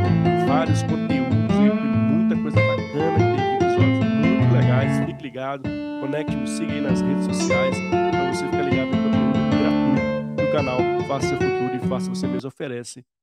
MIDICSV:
0, 0, Header, 1, 2, 480
1, 0, Start_track
1, 0, Tempo, 619195
1, 40, Time_signature, 4, 2, 24, 8
1, 9609, End_track
2, 0, Start_track
2, 0, Title_t, "Steel-string acoustic guitar"
2, 0, Program_c, 0, 25
2, 34, Note_on_c, 0, 60, 85
2, 46, Note_on_c, 0, 45, 64
2, 52, Note_on_c, 0, 52, 46
2, 58, Note_on_c, 0, 57, 47
2, 195, Note_on_c, 0, 65, 85
2, 198, Note_off_c, 0, 60, 0
2, 358, Note_off_c, 0, 65, 0
2, 365, Note_on_c, 0, 60, 86
2, 493, Note_off_c, 0, 45, 0
2, 501, Note_off_c, 0, 60, 0
2, 511, Note_on_c, 0, 60, 79
2, 520, Note_on_c, 0, 45, 65
2, 677, Note_off_c, 0, 60, 0
2, 686, Note_off_c, 0, 57, 0
2, 686, Note_on_c, 0, 57, 80
2, 845, Note_off_c, 0, 57, 0
2, 848, Note_on_c, 0, 60, 81
2, 971, Note_off_c, 0, 45, 0
2, 1006, Note_off_c, 0, 60, 0
2, 1011, Note_on_c, 0, 45, 67
2, 1017, Note_on_c, 0, 57, 79
2, 1147, Note_off_c, 0, 57, 0
2, 1156, Note_on_c, 0, 56, 94
2, 1342, Note_off_c, 0, 56, 0
2, 1342, Note_on_c, 0, 57, 94
2, 1457, Note_off_c, 0, 45, 0
2, 1497, Note_on_c, 0, 45, 64
2, 1808, Note_off_c, 0, 57, 0
2, 1817, Note_on_c, 0, 57, 46
2, 1940, Note_off_c, 0, 45, 0
2, 1954, Note_off_c, 0, 52, 0
2, 1966, Note_on_c, 0, 45, 70
2, 1988, Note_on_c, 0, 72, 98
2, 2138, Note_off_c, 0, 72, 0
2, 2154, Note_on_c, 0, 69, 85
2, 2322, Note_on_c, 0, 67, 81
2, 2345, Note_off_c, 0, 57, 0
2, 2415, Note_off_c, 0, 45, 0
2, 2447, Note_on_c, 0, 45, 68
2, 2465, Note_off_c, 0, 67, 0
2, 2474, Note_on_c, 0, 65, 94
2, 2614, Note_off_c, 0, 65, 0
2, 2617, Note_on_c, 0, 67, 83
2, 2773, Note_off_c, 0, 67, 0
2, 2781, Note_off_c, 0, 69, 0
2, 2793, Note_on_c, 0, 65, 94
2, 2896, Note_off_c, 0, 45, 0
2, 2924, Note_on_c, 0, 45, 71
2, 2940, Note_off_c, 0, 65, 0
2, 2948, Note_on_c, 0, 60, 86
2, 3098, Note_off_c, 0, 60, 0
2, 3109, Note_on_c, 0, 57, 89
2, 3280, Note_on_c, 0, 60, 87
2, 3374, Note_off_c, 0, 45, 0
2, 3402, Note_on_c, 0, 47, 60
2, 3416, Note_off_c, 0, 57, 0
2, 3424, Note_off_c, 0, 60, 0
2, 3426, Note_on_c, 0, 57, 82
2, 3568, Note_off_c, 0, 57, 0
2, 3577, Note_on_c, 0, 57, 109
2, 3726, Note_off_c, 0, 47, 0
2, 3730, Note_on_c, 0, 49, 62
2, 3889, Note_off_c, 0, 49, 0
2, 3889, Note_on_c, 0, 38, 74
2, 3893, Note_off_c, 0, 57, 0
2, 4337, Note_off_c, 0, 38, 0
2, 4374, Note_on_c, 0, 38, 71
2, 4379, Note_on_c, 0, 62, 59
2, 4820, Note_off_c, 0, 38, 0
2, 4865, Note_on_c, 0, 38, 76
2, 4868, Note_on_c, 0, 57, 61
2, 5181, Note_off_c, 0, 62, 0
2, 5184, Note_on_c, 0, 62, 55
2, 5305, Note_off_c, 0, 38, 0
2, 5338, Note_on_c, 0, 38, 73
2, 5339, Note_on_c, 0, 54, 57
2, 5648, Note_off_c, 0, 62, 0
2, 5652, Note_on_c, 0, 62, 61
2, 5733, Note_off_c, 0, 62, 0
2, 5733, Note_on_c, 0, 64, 51
2, 5782, Note_off_c, 0, 38, 0
2, 5811, Note_off_c, 0, 64, 0
2, 5815, Note_on_c, 0, 72, 96
2, 5824, Note_on_c, 0, 38, 71
2, 5972, Note_off_c, 0, 72, 0
2, 5985, Note_on_c, 0, 69, 89
2, 6137, Note_off_c, 0, 57, 0
2, 6140, Note_on_c, 0, 65, 80
2, 6264, Note_off_c, 0, 38, 0
2, 6288, Note_off_c, 0, 65, 0
2, 6297, Note_on_c, 0, 38, 64
2, 6298, Note_on_c, 0, 65, 93
2, 6441, Note_off_c, 0, 65, 0
2, 6450, Note_on_c, 0, 65, 78
2, 6599, Note_off_c, 0, 65, 0
2, 6608, Note_on_c, 0, 65, 80
2, 6616, Note_off_c, 0, 69, 0
2, 6740, Note_off_c, 0, 38, 0
2, 6751, Note_off_c, 0, 54, 0
2, 6754, Note_on_c, 0, 60, 80
2, 6760, Note_on_c, 0, 38, 71
2, 6768, Note_off_c, 0, 65, 0
2, 6919, Note_on_c, 0, 57, 90
2, 7066, Note_off_c, 0, 60, 0
2, 7075, Note_on_c, 0, 60, 73
2, 7091, Note_on_c, 0, 50, 43
2, 7211, Note_off_c, 0, 38, 0
2, 7234, Note_off_c, 0, 57, 0
2, 7243, Note_on_c, 0, 57, 86
2, 7264, Note_on_c, 0, 38, 68
2, 7376, Note_on_c, 0, 62, 95
2, 7703, Note_off_c, 0, 38, 0
2, 7711, Note_off_c, 0, 62, 0
2, 7720, Note_off_c, 0, 60, 0
2, 7724, Note_off_c, 0, 57, 0
2, 7724, Note_on_c, 0, 72, 89
2, 7727, Note_on_c, 0, 38, 69
2, 7885, Note_off_c, 0, 72, 0
2, 8048, Note_on_c, 0, 72, 77
2, 8174, Note_off_c, 0, 38, 0
2, 8199, Note_off_c, 0, 72, 0
2, 8202, Note_on_c, 0, 38, 64
2, 8202, Note_on_c, 0, 69, 83
2, 8361, Note_on_c, 0, 65, 74
2, 8363, Note_off_c, 0, 69, 0
2, 8523, Note_off_c, 0, 65, 0
2, 8523, Note_on_c, 0, 69, 85
2, 8651, Note_off_c, 0, 38, 0
2, 8680, Note_on_c, 0, 38, 74
2, 8683, Note_off_c, 0, 69, 0
2, 8701, Note_on_c, 0, 65, 79
2, 8837, Note_off_c, 0, 65, 0
2, 8840, Note_on_c, 0, 66, 94
2, 9108, Note_off_c, 0, 66, 0
2, 9129, Note_off_c, 0, 38, 0
2, 9162, Note_on_c, 0, 38, 67
2, 9171, Note_on_c, 0, 54, 45
2, 9481, Note_on_c, 0, 62, 46
2, 9609, Note_off_c, 0, 38, 0
2, 9609, Note_off_c, 0, 50, 0
2, 9609, Note_off_c, 0, 54, 0
2, 9609, Note_off_c, 0, 62, 0
2, 9609, End_track
0, 0, End_of_file